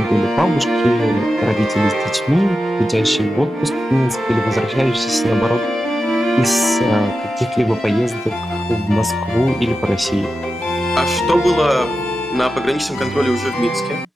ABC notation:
X:1
M:6/8
L:1/16
Q:3/8=103
K:Bb
V:1 name="Violin"
f2 b2 f2 b2 f2 b2 | e12 | d3 e3 f4 z2 | g6 f6 |
f6 f6 | [K:F] g6 b6 | a4 f2 e2 f2 g2 | a2 a4 b4 f2 |
g2 g2 f2 e4 g2 | a2 a4 b2 f4 | a8- a2 z2 | =b2 b4 c'4 g2 |]
V:2 name="Violin"
B2 d2 B2 d2 B2 d2 | c12 | B6 A4 z2 | B6 c6 |
d6 d6- | [K:F] d6 d6 | f6 e4 z2 | f2 f2 f2 d2 d2 d2 |
c2 c2 c2 c2 c2 c2 | c6 B6 | A6 G4 z2 | G12 |]
V:3 name="Cello"
F4 E2 F4 D2 | E2 F2 G2 A2 G4 | F6 E4 C2 | D2 F2 G2 A4 G2 |
F4 E2 F4 C2 | [K:F] D2 E2 F2 G2 E2 D2 | C6 z6 | F,,6 F,,6 |
E,,6 E,,6 | F,,6 D,,6 | C,,6 C,,4 z2 | G,,6 C,6 |]
V:4 name="Viola"
B,6 B,6 | E,12 | F,6 C,2 E,2 F,2 | B,6 A,6 |
B,12 | [K:F] B,12 | C6 C2 E2 F2 | F2 F2 F2 F2 F2 F2 |
G2 G2 G2 G2 G2 G2 | F6 F6 | F6 E4 z2 | G,2 =B,2 D2 E,2 G,2 C2 |]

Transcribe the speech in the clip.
были бабушки, родители с детьми, летящие в отпуск в Минск или возвращающиеся, наоборот, из э, каких-либо поездок в Москву или по России. А что было на пограничном контроле уже в Минске?